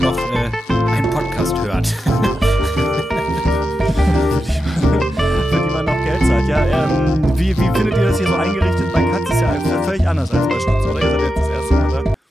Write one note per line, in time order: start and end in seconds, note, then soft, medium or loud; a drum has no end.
0.00 0.22 F1 medium
0.00 0.25 C4 medium
0.00 0.25 F4 medium
0.00 0.26 A4 medium
0.00 0.08 D5 loud
0.00 high conga medium
0.00 high timbale medium
0.00 short guiro medium
0.18 0.35 C5 medium
0.18 high timbale medium
0.18 short guiro medium
0.35 0.49 A1 medium
0.35 0.41 A4 medium
0.35 high timbale medium
0.35 long guiro medium
0.53 0.58 A4 medium
0.69 0.97 A1 loud
0.69 0.94 C4 medium
0.69 0.94 F4 medium
0.69 0.94 A4 medium
0.69 0.86 C5 medium
0.69 high conga medium
0.69 high timbale medium
0.69 low timbale medium
0.69 short guiro medium
0.87 1.36 A4 medium
0.87 high timbale medium
0.87 short guiro medium
1.04 1.60 F1 medium
1.04 high timbale medium
1.04 long guiro medium
1.21 high timbale medium
1.38 1.63 C4 medium
1.38 1.63 F4 medium
1.38 1.63 A4 medium
1.38 high conga medium
1.38 high timbale medium
1.38 short guiro medium
1.57 short guiro medium
1.73 1.87 A1 medium
1.73 low timbale medium
1.73 long guiro medium
2.07 2.23 A1 medium
2.07 2.31 C4 medium
2.07 2.32 F4 medium
2.07 2.32 A4 medium
2.07 high conga medium
2.07 low conga medium
2.07 low timbale loud
2.07 short guiro medium
2.24 2.41 G1 medium
2.24 2.33 G4 medium
2.24 2.29 C5 medium
2.24 low timbale medium
2.24 short guiro medium
2.42 2.56 G1 loud
2.42 2.75 A#4 loud
2.42 2.74 D5 loud
2.42 cowbell loud
2.42 long guiro medium
2.58 3.01 D2 medium
2.58 2.65 D4 medium
2.58 2.65 G4 medium
2.58 2.65 A#4 medium
2.76 3.00 D4 medium
2.76 3.01 G4 medium
2.76 3.01 A4 medium
2.76 3.09 A#4 medium
2.76 3.09 D5 medium
2.76 cowbell medium
2.76 high conga medium
2.76 short guiro medium
2.93 short guiro medium
3.10 3.39 D2 medium
3.10 3.43 G4 medium
3.10 3.46 A#4 loud
3.10 cowbell medium
3.10 long guiro medium
3.28 high conga medium
3.44 3.73 D2 loud
3.44 3.63 D4 medium
3.44 3.63 G4 medium
3.44 3.78 G4 medium
3.44 3.64 A#4 medium
3.44 3.79 A#4 medium
3.44 cowbell medium
3.44 high conga medium
3.44 short guiro medium
3.62 short guiro medium
3.79 3.93 G1 loud
3.79 3.89 G4 medium
3.79 3.86 A#4 medium
3.79 cowbell loud
3.79 long guiro medium
3.96 4.39 D2 loud
3.96 4.02 D4 medium
3.96 4.30 D4 medium
3.96 4.03 G4 medium
3.96 4.30 G4 medium
3.96 4.03 A#4 medium
4.13 4.38 D4 medium
4.13 4.38 G4 medium
4.13 4.38 A#4 medium
4.13 cowbell medium
4.13 high conga medium
4.13 short guiro medium
4.31 low conga medium
4.31 short guiro medium
4.48 4.76 D2 medium
4.48 cowbell medium
4.48 long guiro medium
4.66 high conga medium
4.82 5.11 D2 loud
4.82 5.01 D4 medium
4.82 5.01 G4 medium
4.82 5.01 A#4 medium
4.82 cowbell medium
4.82 high conga medium
4.82 low conga medium
4.82 low timbale medium
4.82 short guiro medium
5.00 5.09 G4 medium
5.00 5.07 C5 loud
5.00 short guiro medium
5.17 5.32 F1 loud
5.17 5.51 A4 loud
5.17 5.51 D5 loud
5.17 cowbell loud
5.17 long guiro medium
5.33 5.77 C2 medium
5.33 5.40 C4 medium
5.33 5.40 F4 medium
5.33 5.40 A4 medium
5.52 5.76 C4 medium
5.52 5.76 F4 medium
5.52 5.76 A4 medium
5.52 5.84 D5 loud
5.52 cowbell medium
5.52 high conga medium
5.52 short guiro medium
5.56 5.86 A4 medium
5.69 short guiro medium
5.86 6.14 C2 loud
5.86 6.20 F4 medium
5.86 6.19 A4 loud
5.86 cowbell medium
5.86 long guiro medium
6.20 6.49 C2 loud
6.20 6.39 C4 medium
6.20 6.39 F4 medium
6.20 6.55 F4 medium
6.20 6.53 A4 medium
6.20 6.39 A4 medium
6.20 cowbell medium
6.20 high conga medium
6.20 low timbale medium
6.20 short guiro medium
6.39 short guiro medium
6.55 6.69 F1 loud
6.55 6.74 F4 medium
6.55 6.62 A4 medium
6.55 cowbell loud
6.55 long guiro medium
6.72 7.14 C2 medium
6.72 6.79 C4 medium
6.72 7.08 C4 medium
6.72 6.79 F4 medium
6.72 7.07 G4 medium
6.72 6.79 A4 medium
6.89 7.14 C4 medium
6.89 7.14 F4 medium
6.89 7.14 C5 medium
6.89 cowbell medium
6.89 high conga medium
6.89 short guiro medium
7.07 high conga medium
7.07 short guiro medium
7.23 7.51 C2 medium
7.23 cowbell medium
7.23 low conga loud
7.23 long guiro medium
7.57 7.86 A1 medium
7.57 7.76 C4 medium
7.57 7.76 F4 medium
7.57 7.77 A4 medium
7.57 cowbell medium
7.57 low conga medium
7.57 short guiro medium
7.75 7.92 G4 medium
7.75 7.80 C5 medium
7.75 low conga medium
7.75 short guiro medium
7.91 8.06 A#1 loud
7.91 8.26 A#4 loud
7.91 8.25 D5 loud
7.91 cowbell loud
7.91 long guiro medium
8.09 8.51 F2 loud
8.09 8.16 D4 medium
8.09 8.16 F4 medium
8.09 8.16 A#4 medium
8.25 8.50 D4 medium
8.25 8.51 F4 medium
8.25 8.51 A#4 medium
8.25 8.59 A#4 medium
8.25 8.62 D5 medium
8.25 cowbell medium
8.25 high conga medium
8.25 short guiro medium
8.44 short guiro medium
8.61 8.89 F2 medium
8.61 8.94 F4 medium
8.61 8.95 A#4 loud
8.61 cowbell medium
8.61 long guiro medium
8.79 high conga medium
8.94 9.23 F2 loud
8.94 9.13 D4 medium
8.94 9.14 F4 medium
8.94 9.24 F4 medium
8.94 9.14 A#4 medium
8.94 9.24 A#4 medium
8.94 cowbell medium
8.94 high conga medium
8.94 low timbale medium
8.94 short guiro medium
9.13 short guiro medium
9.26 9.43 A#1 loud
9.26 9.30 A4 medium
9.26 9.30 C5 medium
9.26 long guiro medium
9.31 9.49 F4 medium
9.31 9.50 A#4 medium
9.31 cowbell loud
9.47 9.88 F2 medium
9.47 9.53 D4 medium
9.47 9.82 D4 medium
9.47 9.54 F4 medium
9.47 9.83 G4 medium
9.47 9.54 A#4 medium
9.64 9.89 D4 medium
9.64 9.89 F4 medium
9.64 9.89 A#4 medium
9.64 cowbell medium
9.64 high conga medium
9.64 short guiro medium
9.82 short guiro medium
9.99 10.27 F2 loud
9.99 cowbell medium
9.99 long guiro medium
10.32 10.61 F2 loud
10.32 10.52 D4 medium
10.32 10.52 F4 medium
10.32 10.52 A#4 medium
10.32 cowbell medium
10.32 high conga medium
10.32 low conga medium
10.32 short guiro medium
10.51 10.99 G4 medium
10.51 10.99 C5 loud
10.51 short guiro medium
10.67 10.82 G1 loud
10.67 cowbell loud
10.67 long guiro medium
10.85 11.26 D2 medium
10.85 10.91 D4 medium
10.85 10.91 G4 medium
10.85 10.92 A#4 medium
11.01 11.26 D4 medium
11.01 11.27 G4 medium
11.01 11.26 A#4 medium
11.01 11.18 A#4 medium
11.01 11.18 D5 loud
11.01 cowbell medium
11.01 high conga medium
11.01 short guiro medium
11.18 12.14 G4 medium
11.18 12.14 A#4 medium
11.18 short guiro medium
11.36 11.64 D2 medium
11.36 cowbell medium
11.36 long guiro medium
11.70 11.98 D2 loud
11.70 11.89 D4 medium
11.70 11.89 G4 medium
11.70 11.89 A#4 medium
11.70 cowbell medium
11.70 high conga medium
11.70 low timbale medium
11.70 short guiro medium
11.89 short guiro medium
12.05 12.14 G1 loud
12.05 cowbell loud
12.05 long guiro medium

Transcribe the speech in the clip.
noch äh, einen Podcast hört. für, die man, für die man noch Geld zahlt. Ja, ähm, ja. Wie, wie findet ihr das hier so eingerichtet bei Katz? Ist ja völlig anders als bei Shots, oder? Ihr seid ja jetzt das erste Mal da.